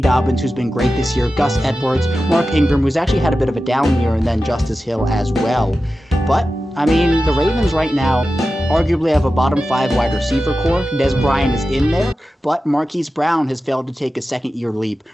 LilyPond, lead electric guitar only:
\new Staff \with { instrumentName = "Lead electric guitar" } { \time 4/4 \key e \minor \tempo 4 = 79 r4 g'16 a'8 b'16 a'8 b'16 a'16 b'8 r8 | r1 | r4 g'16 a'8 b'16 a'8 b'16 a'16 d''8 r8 | r8 d''4 b'8 b'4 a'8 g'8 | }